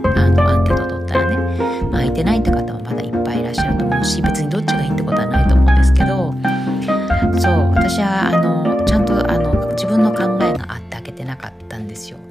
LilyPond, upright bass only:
\new Staff \with { instrumentName = "Upright bass" } { \clef bass \time 4/4 \key f \dorian \tempo 4 = 136 f,,16 f,,4~ f,,16 f,2 r8 | bes,,16 bes,,4~ bes,,16 bes,2 r8 | ees,16 ees,4~ ees,16 ees2 r8 | c,16 c,4~ c,16 c2 r8 |
f,16 f,4~ f,16 f2 r8 | bes,,16 bes,,4~ bes,,16 bes,2 r8 | }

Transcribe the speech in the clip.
あのアンケート取ったらね、まあ、空いてないって方はまだいっぱいいらっしゃると思うし別にどっちがいいってことはないと思うんですけどそう私はあのちゃんとあの自分の考えがあって開けてなかったんですよ。